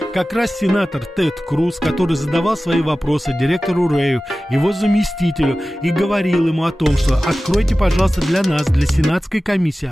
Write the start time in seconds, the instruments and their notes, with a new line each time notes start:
Already playing: harp F#5
0.01 synth stab D#4 F4 G#4 C5, harp C5
0.32 harp C5
0.69 synth stab D#4 F4 G#4 C5, harp C#5
0.92 harp A#4
1.22 harp B4
1.82 synth stab B3 C#4 E4 G#4, harp B4
2.27 harp B4
2.35 synth stab B3 C#4 E4 B4
2.72 synth stab B3 C#4 E4 G#4
3.25 harp F5
3.62 synth stab F4 G4 A#4 D5, harp F5
3.93 harp F5
4.30 synth stab F4 G4 A#4 D5, harp G5
4.52 harp E5
4.83 harp F5
5.43 synth stab C#4 D#4 F#4 A#4, harp F5
5.88 harp C5
5.96 synth stab C#4 D#4 F#4 C#5
6.33 synth stab C#4 D#4 F#4 A#4
6.86 detuned saw bass F1, synth stab D#4 F4 G#4 C5, harp C5, kick, crash
7.01 closed hi-hat
7.09 detuned saw bass G#1, finger snap, closed hi-hat
7.23 synth stab D#4 F4 G#4 C5, harp C5, closed hi-hat
7.31 snare
7.46 closed hi-hat
7.54 detuned saw bass F1, harp C5, finger snap, closed hi-hat
7.68 kick, closed hi-hat
7.90 synth stab D#4 F4 G#4 C5, harp C#5, closed hi-hat
7.99 detuned saw bass F1, kick, closed hi-hat
8.13 harp A#4, closed hi-hat
8.21 snare
8.36 closed hi-hat
8.44 harp B4, finger snap, closed hi-hat
8.59 closed hi-hat
8.67 kick
8.81 closed hi-hat
8.89 detuned saw bass C#2, finger snap, closed hi-hat
9.04 synth stab B3 C#4 E4 G#4, harp B4, closed hi-hat